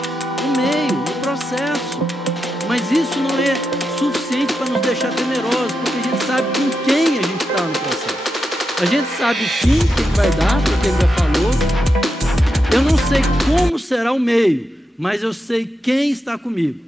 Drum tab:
CC |--------------------------------|--------------------------------|--------------------------------|--------------------------------|
RD |x---x---x---x---x---x---x---x---|x---x-x-x---x---x---x---x---x---|x---x---x---x---x-x---x-x---x---|x---x-x-x---x---x---x---x---x---|
HH |x---x---x---x---x---x---x---x---|x---x---x---x---x---x---x---x---|x---x---x---x---x---x---x---x---|x---x---x---x---x---x---x---x---|
SH |--------------------------------|--------------------------------|--------------------------------|--------------------------------|
SD |--------o-----o---------o-------|--------o-------------o-o---o-o-|--------o---o---o-o---o-o-------|o-------o-------o-----o-o---o-o-|
BD |--------------------------------|--------------------------------|--------------------------------|--------------------------------|

CC |--------------------------------|--------------------------------|--------------------------------|x-------------------------------|
RD |x---x---x---x---x---x---x---x---|x---x-x-x---x---x---x-xxx-x---x-|x---x---x---x-------------------|x---x-x-x---x---x---x---x---x---|
HH |x---x---x---x---x---x---x---x---|x---x---x---x---x---x---x---x---|x---x---x---x-------------------|x---x---x---o---x---x---x---o---|
SH |--------------------------------|--------------------------------|--------------------------------|----x-------x-------x-------x---|
SD |o-------o-----o-o-------o-------|o---o---o---o---o---o-ooo-o-o-o-|o-o-o-o-o-o-o-o-----------------|--o-----o-----o---o---o-o---o---|
BD |--------------------------------|--------------------------------|--------------------------------|o---o-------o-------------------|

CC |--------------------------------|--------------------------------|
RD |x---x---x---x---x---x---x---x---|x---x-x-x---x---x---x---x---x---|
HH |x---x---x---o---x---x---x---o---|x---x---x---o---x---x---x---o---|
SH |----x-------x-------x-------x---|----x-------x-------x-------x---|
SD |--------o-----o---------o-------|--o-----o-----o---o---o-o---o---|
BD |o---o---------------o-----------|o---o-------o-------------------|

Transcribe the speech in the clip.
o meio, o processo. Mas isso não é suficiente para nos deixar temerosos, porque a gente sabe com quem a gente está no processo. A gente sabe o fim, o que, que vai dar, porque ele já falou. Eu não sei como será o meio, mas eu sei quem está comigo.